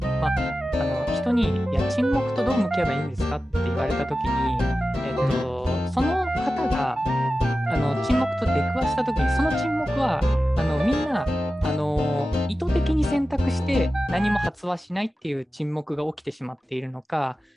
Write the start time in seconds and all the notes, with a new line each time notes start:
0.01 C2 F3 C4 D#4 A4 D#5
0.26 G5
0.36 D2 F3 C4 D#4 A4 F5
0.61 D#5
0.72 D#2 F3 C4 D#4 A4 D5
0.94 C4 D#4 A4
1.07 F2 F3 C4 D#4 A4
1.31 A#4
1.42 F#2 D3 A3 C4 F#4 A4
1.66 C5
1.77 G2 D3 A3 C4 F#4 A4 D5
2.02 B4
2.12 A2 D3 A3 C4 F#4 A4
2.17 C5
2.36 C4 F#4 A4 D5
2.47 F#2 D3 A3 C4 F#4 D#5
2.51 A4
2.71 F5
2.83 G2 D3 F3 A#3 D4 G4
3.18 D2 D3 F3 A#3 D4 G4
3.53 F2 D3 F3 A#3 D4 G4 A#4
3.77 A#3 D4 G4 D5
3.88 D2 D3 F3 A#3 D4 G4 F5
4.11 A5
4.24 C2 C3 G3 A#3 E4 G4 A#5
4.47 A5
4.59 A#1 C3 G3 A#3 E4 G4 G5
4.81 F5
4.94 D2 C3 G3 A#3 E4 G4 E5
5.16 A#3 E4 G4 C5
5.29 E2 C3 G3 A#3 E4 G4
5.64 F2 F3 C4 D#4 A4
5.99 D#2 F3 C4 D#4 A4 G5
6.24 F5
6.35 D2 D3 A3 C4 F#4 A4 F#5
6.56 C4 F#4 A4
6.70 D3 A3 C4 F#4 A4
6.96 A5
7.05 C3 G3 A#3 E4 G4 A#5
7.31 A5
7.40 A#2 C3 G3 A#3 E4 G4
7.44 G5
7.66 F5
7.75 A2 C3 G3 A#3 E4 G4
7.79 E5
7.96 A#3 E4 G4
8.10 G2 C3 G3 A#3 E4 G4 E5
8.45 F2 F3 C4 D#4 A4 F5
8.81 D2 F3 C4 D#4 A4 A5
9.16 C2 F3 C4 D#4 A4 G5
9.37 C4 D#4 A4
9.50 A1 F3 C4 D#4 A4
9.54 F5
9.86 A#1 D3 F3 A#3 D4 G#4 D5
10.21 C2 D3 F3 A#3 D4 G#4 C5
10.56 D2 D3 F3 A#3 D4 G#4 D5
10.77 A#3 D4 G#4 D5
10.91 D#2 D3 F3 A#3 D4 G#4
11.14 D#5
11.26 F2 F3 C4 D#4 A4
11.61 G2 F3 C4 D#4 A4
11.96 A2 F3 C4 D#4 A4
12.18 C4 D#4 A4
12.32 F2 F3 C4 D#4 A4
12.67 C2 C3 G3 A#3 D#4 G4
13.03 E2 C3 G3 A#3 D#4 G4
13.38 F2 F3 C4 D#4 A4
13.60 C4 D#4 A4
13.73 C2 F3 C4 D#4 A4
13.95 G5
14.08 A#1 D3 F3 A#3 D4 G#4 G#5
14.43 G#1 D3 F3 A#3 D4 G#4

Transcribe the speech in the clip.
まあ、あの、人に、いや、沈黙とどう向き合えばいいんですかって言われたときに、えっと、その方が、あの、沈黙と出くわしたときに、その沈黙は、あの、みんな、あの、意図的に選択して何も発話しないっていう沈黙が起きてしまっているのか、